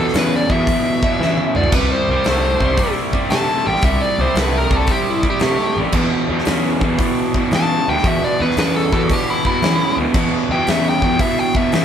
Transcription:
Already playing: overdriven electric guitar E2 B2, lead electric guitar A4
0.08 snare
0.14 picked electric bass E2, overdriven electric guitar E2 C#3, snare, open hi-hat
0.18 lead electric guitar B4
0.36 lead electric guitar D5
0.49 overdriven electric guitar E2 B2, picked electric bass E2, lead electric guitar E5, kick
0.67 overdriven electric guitar E2 B2, kick, open hi-hat
1.03 overdriven electric guitar E2 B2, kick
1.20 overdriven electric guitar E2 C#3, picked electric bass E3, snare
1.38 high tom
1.55 picked electric bass D2, overdriven electric guitar E2 B2, lead electric guitar D5, mid tom
1.64 floor tom
1.72 picked electric bass C2, overdriven electric guitar C3 G3, lead electric guitar B4, kick, crash
1.92 lead electric guitar C5
2.08 picked electric bass C2, overdriven electric guitar C3 G3
2.24 picked electric bass C2, overdriven electric guitar C3 A3, snare, open hi-hat
2.60 picked electric bass C2, overdriven electric guitar C3 G3, kick
2.77 overdriven electric guitar C3 G3, kick, open hi-hat
3.13 overdriven electric guitar C3 G3, kick
3.30 overdriven electric guitar C3 A3, picked electric bass C3, lead electric guitar A5, snare, open hi-hat
3.64 picked electric bass A1, overdriven electric guitar C3 G3, lead electric guitar G5
3.76 snare
3.82 picked electric bass C2, overdriven electric guitar C3 G3, lead electric guitar E5, kick, open hi-hat
4.02 lead electric guitar D5
4.18 picked electric bass C2, overdriven electric guitar C3 G3, lead electric guitar C5
4.35 picked electric bass C2, overdriven electric guitar C3 A3, snare, open hi-hat
4.40 lead electric guitar B4
4.57 lead electric guitar A#4
4.70 picked electric bass C2, overdriven electric guitar C3 G3, kick
4.76 lead electric guitar A4
4.87 overdriven electric guitar C3 G3, kick, open hi-hat
4.92 lead electric guitar G4
5.10 lead electric guitar E4
5.23 overdriven electric guitar C3 G3, kick
5.30 lead electric guitar G4
5.39 picked electric bass C3, overdriven electric guitar C3 A3, snare, open hi-hat
5.77 picked electric bass A1, overdriven electric guitar C3 G3
5.92 picked electric bass E2, overdriven electric guitar E2 B2, kick, crash
6.29 picked electric bass E2, overdriven electric guitar E2 B2
6.39 snare
6.45 overdriven electric guitar E2 C#3, picked electric bass E2, snare, open hi-hat
6.81 picked electric bass E2, overdriven electric guitar E2 B2, kick
6.99 overdriven electric guitar E2 B2, kick, open hi-hat
7.34 overdriven electric guitar E2 B2, kick
7.51 overdriven electric guitar E2 C#3, picked electric bass E3, snare, open hi-hat
7.55 lead electric guitar A5
7.88 picked electric bass D2, overdriven electric guitar E2 B2, lead electric guitar G5
7.98 snare
8.04 picked electric bass E2, overdriven electric guitar E2 B2, lead electric guitar E5, kick, open hi-hat
8.24 lead electric guitar D5
8.39 overdriven electric guitar E2 B2, picked electric bass E2, lead electric guitar B4
8.51 snare
8.57 picked electric bass E2, overdriven electric guitar E2 C#3, lead electric guitar B4, snare, open hi-hat
8.76 lead electric guitar A4
8.92 overdriven electric guitar E2 B2, picked electric bass E2, lead electric guitar A4, kick
9.10 overdriven electric guitar E2 B2, lead electric guitar G4, kick, open hi-hat
9.30 lead electric guitar E4
9.45 overdriven electric guitar E2 B2, lead electric guitar E4, kick
9.62 overdriven electric guitar E2 C#3, picked electric bass E3, snare, open hi-hat
9.97 picked electric bass D2, overdriven electric guitar E2 B2
10.14 picked electric bass E2, overdriven electric guitar E2 B2, kick, crash
10.49 picked electric bass E2, overdriven electric guitar E2 B2, lead electric guitar G5
10.67 picked electric bass E2, overdriven electric guitar E2 C#3, lead electric guitar E5, snare, open hi-hat
10.89 lead electric guitar G5
11.02 picked electric bass E2, overdriven electric guitar E2 B2, lead electric guitar G5, kick
11.19 overdriven electric guitar E2 B2, lead electric guitar E5, kick, open hi-hat
11.39 lead electric guitar G5
11.55 overdriven electric guitar E2 B2, lead electric guitar E5, kick
11.72 overdriven electric guitar E2 C#3, picked electric bass E3, snare, open hi-hat

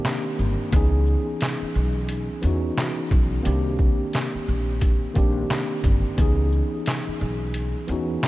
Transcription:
Already playing: tine electric piano D#3 A#3 C4 D4 G4
0.05 snare, clap, closed hi-hat
0.39 upright bass G1, shaker
0.71 upright bass C#2, tine electric piano E3 B3 C#4 D#4, kick, closed hi-hat
0.76 tine electric piano G#4
1.06 shaker
1.41 snare, clap, closed hi-hat
1.62 muted upright bass stroke
1.75 upright bass B1, shaker
2.09 closed hi-hat
2.42 upright bass E2, tine electric piano E3 B3 C#4 D#4, closed hi-hat, shaker
2.47 tine electric piano F#4
2.78 snare, clap, closed hi-hat
3.11 upright bass B1, kick, shaker
3.42 tine electric piano D#3 A#3 C4 D4, closed hi-hat
3.46 upright bass C2, tine electric piano G4
3.79 kick, shaker
4.13 snare, clap, closed hi-hat
4.35 muted upright bass stroke
4.48 upright bass A#1, shaker
4.81 kick, closed hi-hat
5.13 upright bass A#1, tine electric piano D#3 A#3 C4 D4, kick, closed hi-hat, shaker
5.18 tine electric piano G4
5.50 snare, clap, closed hi-hat
5.84 upright bass G1, kick, closed hi-hat, shaker
6.17 upright bass C#2, tine electric piano E3 B3 C#4 D#4, kick, closed hi-hat
6.22 tine electric piano G#4
6.52 shaker
6.86 snare, clap, closed hi-hat
7.08 muted upright bass stroke
7.20 upright bass B1, shaker
7.54 closed hi-hat
7.88 upright bass E2, tine electric piano E3 B3 C#4 D#4, closed hi-hat, shaker
7.92 tine electric piano F#4
8.23 snare, clap, closed hi-hat

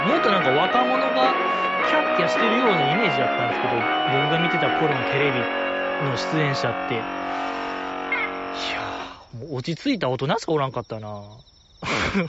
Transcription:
Already playing: distorted electric guitar D#4, lead electric guitar C#5
0.08 picked electric bass D#2, distorted electric guitar D#3 A#3 D#4, snare, closed hi-hat
0.14 lead electric guitar D#5
0.23 muted clean electric guitar stroke
0.35 picked electric bass D#2, distorted electric guitar D#3 A#3, closed hi-hat
0.39 distorted electric guitar D#4, lead electric guitar F#5
0.64 picked electric bass F#1, distorted electric guitar F#2 C#3 F#3, kick, closed hi-hat
0.71 lead electric guitar D#5
0.80 muted clean electric guitar stroke
0.93 picked electric bass F#1, distorted electric guitar F#2 C#3 F#3, clean electric guitar A#3 C#4 F#4 A#4, closed hi-hat
1.08 kick
1.21 picked electric bass F#1, distorted electric guitar F#2 C#3 F#3, muted clean electric guitar stroke, snare, closed hi-hat
1.26 lead electric guitar C#5
1.36 clean electric guitar A#3 C#4 F#4 A#4
1.50 distorted electric guitar F#2 C#3 F#3, closed hi-hat
1.65 kick
1.78 picked electric bass B1, distorted electric guitar B2 F#3 B3, muted clean electric guitar stroke, closed hi-hat
1.83 lead electric guitar D#5
1.93 clean electric guitar B3 D#4 F#4 C#5
2.06 picked electric bass B1, distorted electric guitar B2 F#3 B3, clean electric guitar B3 D#4 F#4 C#5, closed hi-hat
2.35 picked electric bass B1, distorted electric guitar B2 F#3 B3, snare, closed hi-hat
2.40 lead electric guitar D#5
2.50 muted clean electric guitar stroke
2.64 picked electric bass B1, distorted electric guitar B2 F#3 B3, lead electric guitar F#5, snare, closed hi-hat
2.91 picked electric bass C#2, distorted electric guitar C#3 G#3 C#4, lead electric guitar F5, kick, closed hi-hat
3.06 muted clean electric guitar stroke
3.20 picked electric bass C#2, distorted electric guitar C#3 G#3 C#4, clean electric guitar C#4 F4 G#4 D#5, kick, closed hi-hat
3.49 picked electric bass C#2, distorted electric guitar C#3 G#3 C#4, lead electric guitar G#5, snare, closed hi-hat
3.64 clean electric guitar C#4 F4 G#4 D#5
3.78 picked electric bass D#2, distorted electric guitar D#3 A#3 D#4, lead electric guitar F#5, kick, closed hi-hat
4.04 picked electric bass D#2, distorted electric guitar D#3 A#3 D#4, muted clean electric guitar stroke, closed hi-hat
4.20 clean electric guitar C#4 F#4 A#4 D#5
4.33 picked electric bass D#2, distorted electric guitar D#3 A#3 D#4, clean electric guitar C#4 F#4 A#4 D#5, closed hi-hat
4.62 picked electric bass D#2, distorted electric guitar D#3 A#3 D#4, snare
4.77 muted clean electric guitar stroke
4.89 picked electric bass F#1, distorted electric guitar F#2, clean electric guitar F#3 C#4 F#4 A#4, lead electric guitar C#5, kick, crash
4.93 distorted electric guitar C#3 F#3, clean electric guitar C#5

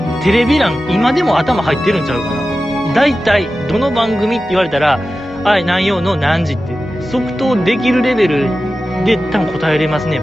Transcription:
Already playing: harp D#3 B3 F#4, bassoon B3, french horn section B3
0.01 harp D#5
0.05 double bass section D#2, cello section D#2, viola section B3 D#4, french horn section D#4, violin section F#4 B4 C#6, clarinet F#4, oboe D#5, flute section A#5
0.25 double bass section D#2, cello section D#2, viola section B3 D#4, violin section F#4 B4
0.45 double bass section D#2, cello section D#2, viola section B3 D#4, violin section F#4 B4
0.65 double bass section D#2, cello section D#2, viola section B3 D#4, violin section F#4 B4
0.86 cello section D#2, double bass section D#2, viola section B3 D#4, violin section F#4 B4 B5, flute section F#5
1.06 double bass section D#2, cello section D#2, viola section B3 D#4, violin section F#4 B4
1.26 double bass section D#2, cello section D#2, viola section B3 D#4, violin section F#4 B4
1.47 double bass section D#2, cello section D#2, harp E2, viola section B3 D#4, violin section F#4 B4 C#6, flute section A#5
1.54 harp G#3
1.59 harp G#4
1.63 viola section G#3 C#4, harp C#5, flute section C#6
1.68 double bass section E1, cello section E2, bassoon G#3, french horn section G#3 C#4, clarinet G#4, violin section G#4 C#5 E6, oboe C#5
1.88 double bass section E1, cello section E2, viola section G#3 C#4, violin section G#4 C#5
2.08 double bass section E1, cello section E2, viola section G#3 C#4, violin section G#4 C#5 D#6, flute section B5
2.28 double bass section E1, cello section E2, viola section G#3 C#4, violin section G#4 C#5
2.49 double bass section E1, cello section E2, viola section G#3 C#4, violin section G#4 C#5 C#6, flute section G#5
2.69 double bass section E1, cello section E2, viola section G#3 C#4, violin section G#4 C#5
2.89 double bass section E1, cello section E2, viola section G#3 C#4, violin section G#4 C#5 G#5, flute section E5
3.09 double bass section E1, cello section E2, harp F2, viola section G#3 C#4, violin section G#4 C#5 F#5, flute section D#5
3.17 harp G#3, flute section C#5
3.21 harp G#4, violin section E5
3.25 harp B4
3.30 double bass section F1, cello section F2, viola section G#3 B3, bassoon G#3, french horn section B3, clarinet G#4, violin section G#4 D5, flute section B4, oboe B4
3.50 double bass section F1, cello section F2, viola section G#3 B3, violin section G#4 D5
3.70 double bass section F1, cello section F2, viola section G#3 B3, violin section G#4 D5
3.90 double bass section F1, cello section F2, viola section G#3 B3, violin section G#4 D5 B5, flute section G#5
4.10 double bass section F1, cello section F2, viola section G#3 B3, violin section G#4 D5 A#5, flute section F#5
4.31 double bass section F1, cello section F2, viola section G#3 B3, violin section G#4 D5
4.51 double bass section F1, cello section F2, viola section G#3 B3, violin section G#4 D5
4.72 double bass section F1, cello section F2, viola section G#3 B3, violin section G#4 D5 G#5, flute section F5
4.76 harp F#2
4.81 harp A#3
4.85 harp F#4
4.90 cello section F#2, harp C#5, violin section C#5
4.94 double bass section F#1, timpani F#2, bassoon F#3, french horn section A#3 C#4, viola section A#3 C#4, violin section F#4 G#5, clarinet A#4, oboe C#5, flute section E5
5.10 timpani F#2
5.15 double bass section F#1, cello section F#2, timpani F#2, viola section A#3 C#4, violin section F#4 C#5
5.24 timpani F#2
5.31 timpani F#2
5.37 double bass section F#1, cello section F#2, timpani F#2, bassoon C#3, viola section A#3 C#4, violin section F#4 C#5 F#5, clarinet A#4, oboe C#5, flute section C#5
5.46 timpani F#2
5.54 timpani F#2
5.58 double bass section F#1, cello section F#2, timpani F#2, viola section A#3 C#4, violin section F#4 C#5
5.69 timpani F#2
5.76 timpani F#2
5.80 double bass section F#1, cello section F#2, timpani F#2, viola section A#3 C#4, violin section F#4 C#5
5.90 timpani F#2
5.98 double bass section F#1, timpani F#2, cello section F#2, viola section A#3 C#4, bassoon A#3, violin section F#4 C#5
6.05 timpani F#2
6.13 timpani F#2
6.20 double bass section F#1, timpani F#2, cello section F#2, bassoon G#3, viola section A#3 C#4, violin section F#4 C#5
6.28 timpani F#2
6.36 timpani F#2
6.43 double bass section F#1, timpani F#2, cello section F#2, viola section A#3 C#4, violin section F#4 C#5
6.48 timpani F#2, harp B2
6.53 bassoon F#3, harp B3
6.58 timpani F#2, harp F#4
6.62 harp D#5
6.66 double bass section B1, bassoon D#3, viola section D#4, french horn section D#4 F#4, violin section F#4 D#5, clarinet F#4, oboe B4, flute section F#5
6.88 cello section F#3
7.10 cello section B3
7.36 harp A#2
7.40 cello section G#3, harp C#4
7.45 harp F#4
7.49 viola section E4, harp E5
7.54 double bass section A#1, bassoon E3, cello section A#3, french horn section E4 F#4, violin section C#5, oboe C#5
7.75 cello section B3
7.97 cello section A#3
8.19 harp B2, cello section G#3
8.27 harp B3
8.31 harp D#4
8.36 bassoon D#3, harp D#5
8.40 double bass section B1, cello section F#3, viola section D#4, french horn section D#4 F#4, violin section B4 D#5, oboe D#5
8.62 cello section G#3
8.84 cello section F#3
9.06 cello section E3
9.27 cello section D#3, french horn section D#4 F#4
9.49 cello section F#3
9.70 cello section G#3
9.92 harp G#2, cello section F#3
10.00 harp B3
10.05 harp D#4
10.09 french horn section B4, harp D#5
10.13 double bass section G#1, french horn section D#4, clarinet D#4, flute section B5

